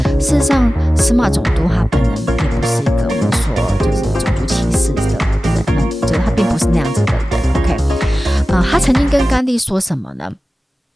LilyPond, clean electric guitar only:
\new Staff \with { instrumentName = "Clean electric guitar" } { \time 4/4 \key bes \dorian \tempo 4 = 128 r1 | <f' bes' des''>8 r16 <f' bes' des''>16 r8 <f' bes' des''>16 r8. <f' bes' des''>16 r8. <f' bes' des''>16 <f' bes' des''>16 | <aes c' g'>8 r16 <aes c' g'>16 r8 <aes c' g'>16 r8. <aes c' g'>16 r8. <aes c' g'>16 r16 | <f' bes' des''>8 r16 <f' bes' des''>16 r8 <f' bes' des''>16 r8. <f' bes' des''>16 r8. <f' bes' des''>16 <f' bes' des''>16 |
<ees' f' des''>8 r16 <ees' f' des''>16 r8 <ees' f' des''>16 r8. <f' g' c''>16 r8. <f' g' c''>16 r16 | }